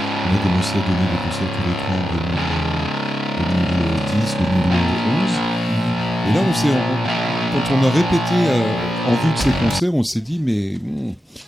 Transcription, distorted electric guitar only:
0, 0, Header, 1, 2, 480
1, 0, Start_track
1, 0, Tempo, 500000
1, 9408, End_track
2, 0, Start_track
2, 0, Title_t, "Distorted electric guitar"
2, 0, Program_c, 0, 30
2, 0, Note_on_c, 0, 37, 87
2, 4, Note_on_c, 0, 44, 94
2, 15, Note_on_c, 0, 49, 96
2, 2235, Note_off_c, 0, 37, 0
2, 2244, Note_off_c, 0, 44, 0
2, 2249, Note_off_c, 0, 49, 0
2, 2251, Note_on_c, 0, 37, 94
2, 2266, Note_on_c, 0, 44, 104
2, 2277, Note_on_c, 0, 49, 100
2, 4497, Note_off_c, 0, 37, 0
2, 4505, Note_off_c, 0, 44, 0
2, 4510, Note_off_c, 0, 49, 0
2, 4519, Note_on_c, 0, 46, 88
2, 4532, Note_on_c, 0, 53, 101
2, 4540, Note_on_c, 0, 58, 108
2, 6761, Note_off_c, 0, 46, 0
2, 6768, Note_off_c, 0, 53, 0
2, 6772, Note_off_c, 0, 58, 0
2, 6773, Note_on_c, 0, 46, 97
2, 6785, Note_on_c, 0, 53, 88
2, 6799, Note_on_c, 0, 58, 106
2, 9019, Note_off_c, 0, 46, 0
2, 9025, Note_off_c, 0, 53, 0
2, 9027, Note_on_c, 0, 42, 86
2, 9032, Note_off_c, 0, 58, 0
2, 9043, Note_on_c, 0, 49, 102
2, 9059, Note_on_c, 0, 54, 109
2, 9408, Note_off_c, 0, 42, 0
2, 9408, Note_off_c, 0, 49, 0
2, 9408, Note_off_c, 0, 54, 0
2, 9408, End_track
0, 0, End_of_file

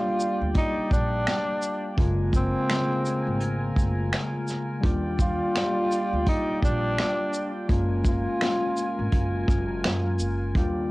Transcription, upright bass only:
0, 0, Header, 1, 3, 480
1, 0, Start_track
1, 0, Tempo, 714286
1, 1329, Time_signature, 4, 2, 24, 8
1, 7330, End_track
2, 0, Start_track
2, 0, Title_t, "Upright bass"
2, 0, Program_c, 0, 32
2, 277, Note_on_c, 0, 38, 83
2, 365, Note_off_c, 0, 38, 0
2, 614, Note_on_c, 0, 34, 81
2, 838, Note_off_c, 0, 34, 0
2, 1331, Note_on_c, 0, 30, 106
2, 1694, Note_off_c, 0, 30, 0
2, 2197, Note_on_c, 0, 32, 83
2, 2512, Note_off_c, 0, 32, 0
2, 2531, Note_on_c, 0, 30, 79
2, 2757, Note_off_c, 0, 30, 0
2, 3250, Note_on_c, 0, 39, 114
2, 3614, Note_off_c, 0, 39, 0
2, 4119, Note_on_c, 0, 38, 83
2, 4206, Note_off_c, 0, 38, 0
2, 4453, Note_on_c, 0, 34, 84
2, 4678, Note_off_c, 0, 34, 0
2, 5172, Note_on_c, 0, 30, 113
2, 5535, Note_off_c, 0, 30, 0
2, 6039, Note_on_c, 0, 32, 78
2, 6126, Note_off_c, 0, 32, 0
2, 6133, Note_on_c, 0, 30, 90
2, 6358, Note_off_c, 0, 30, 0
2, 6374, Note_on_c, 0, 30, 89
2, 6598, Note_off_c, 0, 30, 0
2, 6613, Note_on_c, 0, 42, 97
2, 6838, Note_off_c, 0, 42, 0
2, 6853, Note_on_c, 0, 30, 84
2, 7078, Note_off_c, 0, 30, 0
2, 7092, Note_on_c, 0, 39, 100
2, 7330, Note_off_c, 0, 39, 0
2, 7330, End_track
3, 0, Start_track
3, 0, Title_t, "Muted upright bass strokes"
3, 520, Note_on_c, 9, 29, 46
3, 587, Note_off_c, 9, 29, 0
3, 4360, Note_on_c, 9, 29, 48
3, 4427, Note_off_c, 9, 29, 0
3, 7330, End_track
0, 0, End_of_file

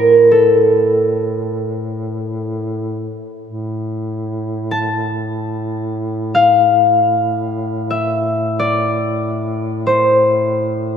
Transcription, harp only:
0, 0, Header, 1, 2, 480
1, 0, Start_track
1, 0, Tempo, 500000
1, 10526, End_track
2, 0, Start_track
2, 0, Title_t, "Harp"
2, 0, Program_c, 0, 46
2, 0, Note_on_c, 0, 70, 66
2, 0, Note_on_c, 0, 72, 63
2, 302, Note_on_c, 0, 69, 58
2, 360, Note_off_c, 0, 70, 0
2, 810, Note_off_c, 0, 72, 0
2, 3536, Note_off_c, 0, 69, 0
2, 4524, Note_on_c, 0, 81, 82
2, 6093, Note_on_c, 0, 77, 78
2, 6137, Note_off_c, 0, 81, 0
2, 7589, Note_on_c, 0, 76, 69
2, 7646, Note_off_c, 0, 77, 0
2, 8250, Note_on_c, 0, 74, 73
2, 9243, Note_off_c, 0, 76, 0
2, 9472, Note_on_c, 0, 72, 66
2, 10023, Note_off_c, 0, 74, 0
2, 10526, Note_off_c, 0, 72, 0
2, 10526, End_track
0, 0, End_of_file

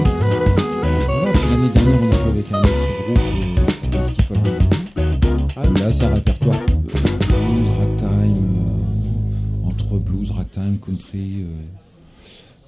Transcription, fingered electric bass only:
0, 0, Header, 1, 3, 480
1, 0, Start_track
1, 0, Tempo, 517688
1, 1004, Time_signature, 4, 2, 24, 8
1, 10679, End_track
2, 0, Start_track
2, 0, Title_t, "Fingered electric bass"
2, 0, Program_c, 0, 33
2, 188, Note_on_c, 0, 44, 105
2, 271, Note_off_c, 0, 44, 0
2, 428, Note_on_c, 0, 42, 99
2, 510, Note_off_c, 0, 42, 0
2, 768, Note_on_c, 0, 39, 94
2, 889, Note_off_c, 0, 39, 0
2, 908, Note_on_c, 0, 36, 92
2, 1004, Note_off_c, 0, 36, 0
2, 1247, Note_on_c, 0, 37, 127
2, 1417, Note_off_c, 0, 37, 0
2, 1631, Note_on_c, 0, 37, 104
2, 1785, Note_off_c, 0, 37, 0
2, 1967, Note_on_c, 0, 37, 105
2, 2137, Note_off_c, 0, 37, 0
2, 2447, Note_on_c, 0, 37, 112
2, 2616, Note_off_c, 0, 37, 0
2, 2929, Note_on_c, 0, 32, 109
2, 3131, Note_off_c, 0, 32, 0
2, 3311, Note_on_c, 0, 35, 88
2, 3391, Note_off_c, 0, 35, 0
2, 3551, Note_on_c, 0, 35, 95
2, 3754, Note_off_c, 0, 35, 0
2, 4034, Note_on_c, 0, 44, 110
2, 4113, Note_off_c, 0, 44, 0
2, 4270, Note_on_c, 0, 42, 98
2, 4350, Note_off_c, 0, 42, 0
2, 4610, Note_on_c, 0, 39, 91
2, 4730, Note_off_c, 0, 39, 0
2, 4752, Note_on_c, 0, 36, 96
2, 4831, Note_off_c, 0, 36, 0
2, 4846, Note_on_c, 0, 37, 117
2, 5049, Note_off_c, 0, 37, 0
2, 5232, Note_on_c, 0, 35, 85
2, 5312, Note_off_c, 0, 35, 0
2, 5471, Note_on_c, 0, 37, 93
2, 5675, Note_off_c, 0, 37, 0
2, 5951, Note_on_c, 0, 49, 97
2, 6032, Note_off_c, 0, 49, 0
2, 6193, Note_on_c, 0, 39, 84
2, 6273, Note_off_c, 0, 39, 0
2, 6430, Note_on_c, 0, 37, 79
2, 6511, Note_off_c, 0, 37, 0
2, 6526, Note_on_c, 0, 30, 79
2, 6649, Note_off_c, 0, 30, 0
2, 6670, Note_on_c, 0, 31, 79
2, 6752, Note_off_c, 0, 31, 0
2, 6766, Note_on_c, 0, 32, 99
2, 9659, Note_off_c, 0, 32, 0
2, 10679, End_track
3, 0, Start_track
3, 0, Title_t, "Muted fingered electric bass strokes"
3, 49, Note_on_c, 9, 29, 52
3, 142, Note_off_c, 9, 29, 0
3, 3411, Note_on_c, 9, 29, 50
3, 3503, Note_off_c, 9, 29, 0
3, 3888, Note_on_c, 9, 29, 49
3, 3981, Note_off_c, 9, 29, 0
3, 5324, Note_on_c, 9, 29, 46
3, 5417, Note_off_c, 9, 29, 0
3, 5813, Note_on_c, 9, 29, 43
3, 5906, Note_off_c, 9, 29, 0
3, 10679, End_track
0, 0, End_of_file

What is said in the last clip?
Euh, Voilà. Puis l'année dernière, on a joué avec un autre groupe euh, qui s'appelle Skiffle Rendez-vous. Ah où là, c'est un répertoire euh, blues, ragtime, euh, entre blues, ragtime, country. euh,